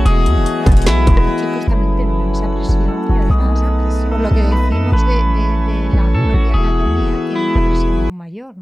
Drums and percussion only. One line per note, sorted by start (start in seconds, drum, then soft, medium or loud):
0.06 closed hi-hat medium
0.26 closed hi-hat medium
0.46 closed hi-hat medium
0.66 kick loud
0.66 closed hi-hat medium
0.66 open hi-hat medium
0.72 closed hi-hat medium
0.77 closed hi-hat medium
0.82 closed hi-hat medium
0.86 snare loud
0.86 closed hi-hat medium
1.07 kick loud
1.07 closed hi-hat medium
1.17 cross-stick loud